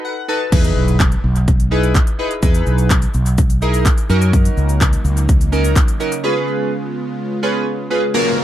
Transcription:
Already playing: synth keys D#4 F#4 A4 B4
0.05 synth keys F#5
0.28 synth keys D#4 F#4 A4 B4 A5
0.52 fretless electric bass E2, synth keys D#4 E4 G#4 B4, kick, closed hi-hat, crash, impact
0.64 closed hi-hat
0.76 fretless electric bass B1
0.88 closed hi-hat
1.00 kick, clap, closed hi-hat
1.12 closed hi-hat
1.24 fretless electric bass B1
1.36 closed hi-hat
1.48 kick, closed hi-hat
1.60 closed hi-hat
1.71 synth keys D#4 E4 G#4 B4
1.83 closed hi-hat
1.95 kick, clap, closed hi-hat
2.07 closed hi-hat
2.19 synth keys D#4 E4 G#4 B4
2.31 closed hi-hat
2.42 fretless electric bass E2, synth keys D#4 E4 G#4 B4, kick, closed hi-hat, shaker
2.54 closed hi-hat, shaker
2.67 fretless electric bass B1, shaker
2.78 closed hi-hat, shaker
2.90 kick, clap, closed hi-hat, shaker
3.02 closed hi-hat, shaker
3.14 fretless electric bass B1, shaker
3.26 closed hi-hat, shaker
3.38 kick, closed hi-hat, shaker
3.50 closed hi-hat, shaker
3.62 synth keys D#4 E4 G#4 A#4, shaker
3.74 closed hi-hat, shaker
3.86 kick, clap, closed hi-hat, shaker
3.98 closed hi-hat, shaker
4.09 fretless electric bass F#2, synth keys C#4 D#4 F#4 A#4, shaker
4.22 closed hi-hat, shaker
4.33 supersaw synth C#3 F#3 A#3 D#4, kick, closed hi-hat, shaker
4.45 closed hi-hat, shaker
4.57 fretless electric bass C#2, shaker
4.69 closed hi-hat, shaker
4.81 kick, clap, closed hi-hat, shaker
4.93 closed hi-hat, shaker
5.05 fretless electric bass C#2, shaker
5.17 closed hi-hat, shaker
5.29 kick, closed hi-hat, shaker
5.41 closed hi-hat, shaker
5.52 synth keys C#4 D#4 F#4 A#4, shaker
5.65 closed hi-hat, shaker
5.76 kick, clap, closed hi-hat, shaker
5.88 closed hi-hat, shaker
6.00 synth keys C#4 D#4 F#4 A#4, shaker
6.12 closed hi-hat, shaker
6.24 supersaw synth G#3 B3 F4, synth keys C#4 F4 G#4 B4
7.43 synth keys C#4 F4 G#4 B4
7.90 synth keys C#4 F4 G#4 B4
8.14 supersaw synth C#3 F#3 A#3 F5, synth keys A#3 C#4 F4 F#4 A#4, downlifter

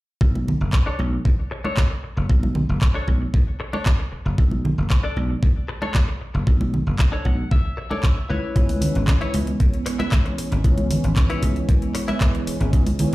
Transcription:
0.21 slap bass B1, kick
0.35 high conga
0.48 low conga
0.61 slap bass F#1
0.73 kick, clap
0.86 clean electric guitar D4 A4 C#5
0.99 slap bass B1, high conga
1.12 muted clean electric guitar stroke
1.25 slap bass E2, kick
1.51 muted clean electric guitar stroke
1.64 clean electric guitar D4 A4 C#5, high conga
1.77 kick, clap
1.90 muted clean electric guitar stroke
2.03 muted clean electric guitar stroke
2.17 slap bass F#1, muted clean electric guitar stroke
2.30 slap bass B1, kick
2.43 high conga
2.55 low conga
2.69 slap bass F#1
2.81 kick, clap
2.94 clean electric guitar D4 A4 C#5
3.07 slap bass B1, kick, high conga
3.21 muted clean electric guitar stroke
3.34 slap bass E2, kick
3.60 muted clean electric guitar stroke
3.73 clean electric guitar D4 A4 C#5, high conga
3.86 kick, clap
3.99 muted clean electric guitar stroke
4.12 muted clean electric guitar stroke, muted slap bass stroke
4.25 slap bass F#1, muted clean electric guitar stroke
4.38 slap bass B1, kick
4.51 high conga
4.65 low conga
4.78 slap bass F#1
4.90 kick, clap
5.03 clean electric guitar D4 A4 D5
5.17 slap bass B1, high conga
5.30 muted clean electric guitar stroke
5.43 slap bass E2, kick
5.68 muted clean electric guitar stroke
5.82 clean electric guitar D4 A4 C#5, high conga
5.94 kick, clap
6.08 muted clean electric guitar stroke
6.21 muted clean electric guitar stroke
6.34 slap bass F#1, muted clean electric guitar stroke
6.47 slap bass B1, kick
6.61 high conga
6.74 low conga
6.87 slap bass F#1
6.99 kick, clap
7.12 clean electric guitar D4 A4 C#5
7.25 slap bass B1, clean electric guitar F#5, kick, high conga
7.38 muted clean electric guitar stroke
7.51 slap bass E2, clean electric guitar E5, kick
7.77 muted clean electric guitar stroke
7.90 clean electric guitar D4 A4 C#5 D5, high conga
8.03 clean electric guitar E5, kick, clap
8.17 muted clean electric guitar stroke
8.29 slap bass C#2, clean electric guitar E4 B4 C#5
8.55 slap bass C#2, analog polysynth E3 G#3 B3 C#4, kick, closed hi-hat
8.69 open hi-hat, high conga
8.81 analog polysynth E3 G#3 B3 C#4, open hi-hat, low conga
8.95 slap bass G#1, closed hi-hat
9.07 kick, clap, closed hi-hat
9.21 clean electric guitar E4 B4 C#5, closed hi-hat
9.34 slap bass C#2, open hi-hat, high conga
9.47 muted clean electric guitar stroke, closed hi-hat
9.60 slap bass F#2, kick, closed hi-hat
9.74 closed hi-hat
9.85 analog polysynth E3 G#3 B3 C#4, muted clean electric guitar stroke, open hi-hat
9.99 clean electric guitar E4 B4 E5, closed hi-hat, high conga
10.12 kick, clap, closed hi-hat
10.25 muted clean electric guitar stroke, closed hi-hat
10.38 muted clean electric guitar stroke, open hi-hat
10.52 slap bass G#1, muted clean electric guitar stroke, closed hi-hat
10.64 slap bass C#2, analog polysynth E3 G#3 B3 C#4, kick, closed hi-hat
10.78 closed hi-hat, high conga
10.89 analog polysynth E3 G#3 B3 C#4, open hi-hat, low conga
11.04 slap bass G#1, closed hi-hat
11.16 kick, clap, closed hi-hat
11.30 clean electric guitar E4 B4 C#5, closed hi-hat
11.42 slap bass C#2, kick, open hi-hat, high conga
11.56 muted clean electric guitar stroke, closed hi-hat
11.69 slap bass F#2, kick, closed hi-hat
11.82 closed hi-hat
11.95 muted clean electric guitar stroke, open hi-hat
12.08 clean electric guitar E4 B4 E5, closed hi-hat, high conga
12.21 kick, clap, closed hi-hat
12.34 muted clean electric guitar stroke, closed hi-hat
12.47 muted clean electric guitar stroke, muted slap bass stroke, open hi-hat
12.60 slap bass G#1, analog polysynth E3 G#3 B3 C#4, muted clean electric guitar stroke, closed hi-hat
12.73 slap bass C#2, analog polysynth E3 G#3 B3 C#4, kick, closed hi-hat
12.86 open hi-hat, high conga
12.98 analog polysynth E3 G#3 B3 C#4, open hi-hat, low conga

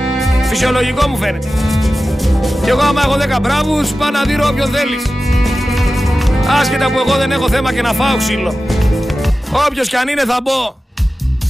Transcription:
Already playing: fretless electric bass C2, steel-string acoustic guitar C3 E3 G3 C4 E4 B4, cello C4, upright piano C4 B4 E5
0.21 steel-string acoustic guitar G3 C4 E4 B4, shaker
0.60 fretless electric bass G1, steel-string acoustic guitar C3 E3 G3 C4 E4 B4, snare, shaker
1.01 fretless electric bass D2, steel-string acoustic guitar G3 C4 E4 B4, kick, shaker
1.21 steel-string acoustic guitar G3 C4 E4 B4, shaker
1.42 cello A3, shaker
1.63 snare
1.81 steel-string acoustic guitar G3 C4 E4 B4, shaker
2.03 shaker
2.22 fretless electric bass C2, steel-string acoustic guitar C3 E3 G3 C4 E4 B4, snare
2.42 steel-string acoustic guitar G3 C4 E4 B4, snare
2.62 fretless electric bass B1, steel-string acoustic guitar G3 C4 E4 B4, upright piano C4 B4 E5, snare
2.82 steel-string acoustic guitar G3 C4 E4 B4, snare
3.03 fretless electric bass G1, steel-string acoustic guitar G3 D4 F#4 B4, upright piano G3 F#4 B4, cello G3, kick, shaker
3.43 steel-string acoustic guitar G3 D4 F#4 B4, shaker
3.64 shaker
3.83 steel-string acoustic guitar G3 D4 F#4 B4, cello A3, snare, shaker
4.24 fretless electric bass G1, steel-string acoustic guitar G3 D4 F#4 B4, kick, shaker
4.44 steel-string acoustic guitar D4 F#4 B4, shaker
4.66 cello B3, shaker
5.05 fretless electric bass G1, steel-string acoustic guitar G3 D4 F#4 B4, cello B3, kick, shaker
5.26 shaker
5.46 fretless electric bass F#1, steel-string acoustic guitar G3 D4 F#4 B4, snare, shaker
5.67 steel-string acoustic guitar D4 F#4 B4
5.85 fretless electric bass G1, upright piano G3 F#4 B4, steel-string acoustic guitar G3 D4 F#4, shaker
5.89 steel-string acoustic guitar B4
6.06 steel-string acoustic guitar D4 F#4 B4, shaker
6.25 fretless electric bass A1, steel-string acoustic guitar A2 E3 G3 C4 E4 A4, upright piano A3 G4 C5, cello C4, kick, shaker
6.68 steel-string acoustic guitar G3 C4 E4 A4, shaker
6.88 shaker
7.07 fretless electric bass E2, steel-string acoustic guitar A2 E3 G3 C4 E4 A4, snare, shaker
7.48 fretless electric bass C2, steel-string acoustic guitar G3 C4 E4 A4, kick, shaker
7.69 steel-string acoustic guitar G3 C4 E4 A4, shaker
7.89 cello A3, shaker
8.09 snare
8.28 steel-string acoustic guitar G3 C4 E4 A4, shaker
8.50 shaker
8.69 fretless electric bass A1, steel-string acoustic guitar A2 E3 G3 C4 E4 A4, snare, shaker
8.89 steel-string acoustic guitar G3 C4 E4 A4
9.08 fretless electric bass D2, upright piano A3 F#4 C5, steel-string acoustic guitar A3 D4 F#4 A4, kick, shaker
9.17 upright piano D5

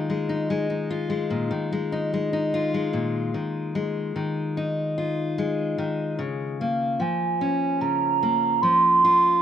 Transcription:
Already playing: steel-string acoustic guitar D#3 D#4 F4
0.10 steel-string acoustic guitar G#3
0.29 steel-string acoustic guitar D#4
0.50 steel-string acoustic guitar G#3
0.70 steel-string acoustic guitar D#4
0.90 steel-string acoustic guitar F4
1.10 steel-string acoustic guitar G#3
1.30 steel-string acoustic guitar A#2
1.51 steel-string acoustic guitar D#3
1.73 steel-string acoustic guitar G#3
1.92 steel-string acoustic guitar D#4
2.14 steel-string acoustic guitar G#3
2.33 steel-string acoustic guitar D#4
2.54 steel-string acoustic guitar F4
2.74 steel-string acoustic guitar G#3
2.93 steel-string acoustic guitar A#2
3.34 steel-string acoustic guitar D#3
3.75 steel-string acoustic guitar G#3
4.16 steel-string acoustic guitar D#3
4.57 steel-string acoustic guitar D#4
4.98 steel-string acoustic guitar F4
5.38 steel-string acoustic guitar G#3
5.78 steel-string acoustic guitar D#3
6.19 steel-string acoustic guitar C#3
6.60 steel-string acoustic guitar A#3, flute F5
7.00 steel-string acoustic guitar F3, flute G#5
7.41 steel-string acoustic guitar C#4
7.81 steel-string acoustic guitar C#3, flute A#5
8.23 steel-string acoustic guitar A#3
8.62 steel-string acoustic guitar F3, flute C6
9.05 steel-string acoustic guitar F4

